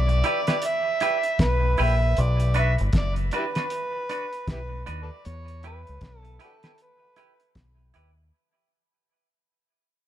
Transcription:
Already playing: fingered electric bass B1, harmonica D5
0.09 closed hi-hat
0.24 clean electric guitar E4 G4 B4, closed hi-hat
0.47 clean electric guitar E4 G4 B4, snare, closed hi-hat
0.62 closed hi-hat
0.67 harmonica E5
1.00 clean electric guitar E4 G4 B4, closed hi-hat
1.23 closed hi-hat
1.39 fingered electric bass B1, harmonica B4, kick, snare, closed hi-hat
1.77 fingered electric bass A#1, clean electric guitar E4 G4 B4, open hi-hat
1.82 harmonica E5
2.17 fingered electric bass B1, closed hi-hat
2.21 harmonica D5
2.40 closed hi-hat
2.54 clean electric guitar D4 F#4 B4, closed hi-hat
2.59 harmonica E5
2.78 fingered electric bass G1, closed hi-hat
2.93 fingered electric bass F#1, kick, snare, closed hi-hat
2.97 harmonica D5
3.16 closed hi-hat
3.31 clean electric guitar D4 F#4 B4, closed hi-hat
3.37 harmonica E4 G4 B4
3.55 clean electric guitar D4 F#4 B4, snare, closed hi-hat
3.70 closed hi-hat
4.09 clean electric guitar D4 F#4 B4, closed hi-hat
4.33 closed hi-hat
4.47 fingered electric bass B1, harmonica E4 G4 B4, kick, snare, closed hi-hat
4.86 fingered electric bass D#2, clean electric guitar D4 F#4 B4, closed hi-hat
5.02 harmonica A4 B4 D5
5.25 fingered electric bass E2, harmonica C#5, closed hi-hat
5.48 closed hi-hat
5.63 clean electric guitar E4 G4 B4, harmonica B4, closed hi-hat
5.87 fingered electric bass C#2, closed hi-hat
6.01 fingered electric bass B1, kick, snare, closed hi-hat
6.19 harmonica A4
6.25 closed hi-hat
6.39 clean electric guitar E4 G4 B4, closed hi-hat
6.44 harmonica D4 F#4 A4
6.63 clean electric guitar E4 G4 B4, snare, closed hi-hat
6.78 closed hi-hat
6.82 harmonica B4
7.16 clean electric guitar E4 G4 B4, closed hi-hat
7.40 closed hi-hat
7.55 fingered electric bass B1, kick, snare, closed hi-hat
7.94 fingered electric bass D#2, clean electric guitar E4 G4 B4, closed hi-hat

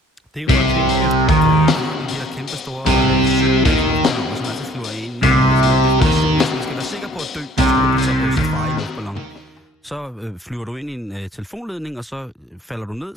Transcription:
0.48 fingered electric bass C2, distorted electric guitar C3, kick, closed hi-hat
0.89 closed hi-hat
1.29 fingered electric bass D#2, distorted electric guitar D#3, kick, closed hi-hat
1.68 snare, closed hi-hat
2.08 closed hi-hat
2.47 closed hi-hat
2.85 fingered electric bass C2, distorted electric guitar C3, kick, closed hi-hat
3.27 closed hi-hat
3.65 fingered electric bass D#2, distorted electric guitar D#3, kick, closed hi-hat
4.04 snare, closed hi-hat
4.44 closed hi-hat
4.84 closed hi-hat
5.22 fingered electric bass C2, distorted electric guitar C3, kick, closed hi-hat
5.63 closed hi-hat
6.01 fingered electric bass D#2, distorted electric guitar D#3, kick, closed hi-hat
6.40 snare, closed hi-hat
6.80 closed hi-hat
7.19 closed hi-hat
7.58 fingered electric bass C2, distorted electric guitar C3, kick, closed hi-hat
7.98 closed hi-hat
8.37 fingered electric bass D#2, distorted electric guitar D#3, kick, closed hi-hat
8.77 snare
9.15 fingered electric bass D#2, distorted electric guitar D#3, mid tom
9.36 snare
9.57 floor tom

